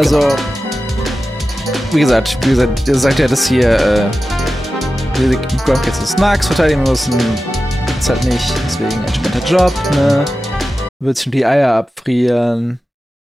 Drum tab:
HH |x-x-x-x-x-xxx-x-|x-x-x-x-x-x-x-x-|x-x-x-x-x-xxx-x-|x-x-x-x-x-x-x-x-|
TB |xxxxx-x-x-x-x---|xxxxx-x-x-x-x---|xxxxx-x-x-x-x---|xxxxx-x-x-x-x---|
SD |----o-------oo--|-o--oo------oo--|----oo------oo--|-o--oo------oo--|
BD |o---------o--o--|o------------o--|o---------o--o--|o------------o--|

HH |x-x-x-x-x-xxx-x-|x-x-x-x-x-x-x-x-|xxxxx-x-x-x-xxxx|x-x-x-x-x-x-x-x-|
TB |xxxxx-x-x-x-x---|xxxxx-x-x-x-x---|xxxxx-x-x-x-x---|xxxxx-x-x-x-x---|
SD |----o-------oo--|-o--oo------oo-o|-oo-oo----ooooo-|-o--oo------oo--|
BD |o---------o--o--|o------------o--|o---------o--o--|o------------o--|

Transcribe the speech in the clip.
Also, wie gesagt, wie gesagt, er sagt ja, dass hier äh, die Grumpkins und Snarks verteidigen müssen. Gibt's halt nicht. Deswegen entspannter Job, ne? Wird sich die Eier abfrieren.